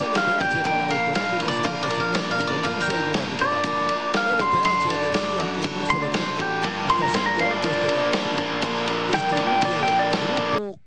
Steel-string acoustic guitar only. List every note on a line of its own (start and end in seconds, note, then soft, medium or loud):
0.00 0.13 F3 soft
0.00 0.14 A#3 soft
0.00 0.15 D4 soft
0.00 0.15 G4 soft
0.14 0.40 F3 medium
0.14 0.40 A#3 medium
0.14 0.38 D4 medium
0.14 0.37 G4 medium
0.38 0.64 F3 soft
0.38 0.64 A#3 soft
0.38 0.64 D4 soft
0.38 0.64 G4 soft
0.64 0.90 A#2 medium
0.64 0.90 D3 medium
0.64 0.90 F3 medium
0.64 0.90 A#3 medium
0.64 0.88 D4 medium
0.64 0.87 A#4 medium
0.88 1.12 F3 soft
0.88 1.13 A#3 soft
0.88 1.14 D4 soft
0.88 1.14 A#4 medium
1.13 1.39 F3 medium
1.13 1.39 A#3 medium
1.13 1.38 D4 medium
1.13 1.37 A#4 medium
1.38 1.63 F3 soft
1.38 1.63 A#3 soft
1.38 1.64 D4 soft
1.38 1.64 A#4 soft
1.63 1.89 A#2 medium
1.63 1.89 D3 medium
1.63 1.90 F3 medium
1.63 1.88 A#3 medium
1.63 1.87 D4 medium
1.63 1.86 A#4 loud
1.88 2.11 F3 soft
1.88 2.13 A#3 medium
1.88 2.13 D4 medium
1.88 2.14 A#4 medium
2.13 2.39 F3 medium
2.13 2.39 A#3 medium
2.13 2.38 D4 medium
2.13 2.37 A#4 medium
2.38 2.63 F3 medium
2.38 2.64 A#3 medium
2.38 2.64 D4 medium
2.38 2.64 A#4 medium
2.63 2.89 G2 medium
2.63 2.89 D3 medium
2.63 2.90 F3 medium
2.63 2.89 A#3 medium
2.63 2.88 D4 medium
2.63 2.87 A#4 medium
2.88 3.12 F3 soft
2.88 3.13 A#3 soft
2.88 3.14 D4 soft
2.88 3.14 A#4 medium
3.13 3.39 F3 medium
3.13 3.40 A#3 medium
3.13 3.39 D4 medium
3.13 3.38 A#4 medium
3.39 3.63 F3 soft
3.39 3.64 A#3 soft
3.39 3.65 D4 soft
3.39 3.64 A#4 soft
3.64 3.89 G2 medium
3.64 3.90 D3 loud
3.64 3.90 F3 loud
3.64 3.90 A#3 medium
3.64 3.89 D4 medium
3.64 3.88 A#4 loud
3.89 4.12 F3 soft
3.89 4.13 A#3 soft
3.89 4.14 D4 soft
3.89 4.14 A#4 soft
4.13 4.39 F3 medium
4.13 4.39 A#3 medium
4.13 4.39 D4 medium
4.13 4.37 A#4 medium
4.38 4.63 D4 soft
4.38 4.64 F#4 soft
4.38 4.64 A4 medium
4.63 4.89 F#3 medium
4.63 4.89 D4 medium
4.63 4.88 F#4 medium
4.63 4.86 A4 medium
4.87 5.12 D4 soft
4.87 5.13 F#4 soft
4.87 5.13 A4 soft
5.12 5.38 F#3 medium
5.12 5.39 D4 medium
5.12 5.38 F#4 medium
5.12 5.36 A4 medium
5.37 5.61 D4 soft
5.37 5.63 F#4 soft
5.37 5.63 A4 soft
5.62 5.88 F#3 medium
5.62 5.88 D4 loud
5.62 5.87 F#4 medium
5.62 5.85 A4 loud
5.86 6.12 D4 soft
5.86 6.13 F#4 soft
5.86 6.13 A4 medium
6.12 6.38 F#3 medium
6.12 6.39 D4 medium
6.12 6.38 F#4 medium
6.12 6.36 A4 medium
6.37 6.62 D4 soft
6.37 6.63 F#4 soft
6.37 6.63 A4 medium
6.62 6.88 G2 medium
6.62 6.88 D3 medium
6.62 6.88 F3 medium
6.62 6.87 A#3 medium
6.62 6.86 D4 medium
6.62 6.85 A#4 medium
6.86 7.09 F3 soft
6.86 7.11 A#3 soft
6.86 7.12 D4 medium
6.86 7.12 A#4 soft
7.11 7.37 F3 medium
7.11 7.38 A#3 medium
7.11 7.37 D4 medium
7.11 7.35 A#4 medium
7.36 7.62 F3 soft
7.36 7.62 A#3 soft
7.36 7.63 D4 soft
7.36 7.62 A#4 medium
7.62 7.88 G2 medium
7.62 7.88 D3 medium
7.62 7.88 F3 medium
7.62 7.88 A#3 loud
7.62 7.87 D4 medium
7.62 7.86 A#4 medium
7.87 8.11 F3 soft
7.87 8.12 A#3 soft
7.87 8.13 D4 soft
7.87 8.13 A#4 soft
8.12 8.38 F3 medium
8.12 8.38 A#3 medium
8.12 8.37 D4 medium
8.12 8.36 A#4 medium
8.37 8.62 F3 soft
8.37 8.62 A#3 medium
8.37 8.63 D4 medium
8.37 8.62 A#4 medium
8.62 8.87 A#2 medium
8.62 8.88 D3 medium
8.62 8.88 F3 medium
8.62 8.87 A#3 medium
8.62 8.86 D4 medium
8.62 8.85 A#4 medium
8.86 9.10 F3 soft
8.86 9.11 A#3 medium
8.86 9.12 D4 medium
8.86 9.12 A#4 medium
9.11 9.37 F3 medium
9.11 9.37 A#3 medium
9.11 9.37 D4 medium
9.11 9.36 A#4 medium
9.37 9.61 F3 soft
9.37 9.61 A#3 soft
9.37 9.62 D4 soft
9.37 9.62 A#4 soft
9.61 9.87 A#2 medium
9.61 9.87 D3 medium
9.61 9.87 F3 medium
9.61 9.87 A#3 medium
9.61 9.86 D4 medium
9.61 9.85 A#4 medium
9.86 10.09 F3 soft
9.86 10.10 A#3 soft
9.86 10.12 D4 medium
9.86 10.12 A#4 medium
10.10 10.36 F3 medium
10.10 10.37 A#3 medium
10.10 10.36 D4 medium
10.10 10.34 A#4 medium
10.35 10.58 F3 soft
10.35 10.58 A#3 medium
10.35 10.58 D4 medium
10.35 10.58 A#4 medium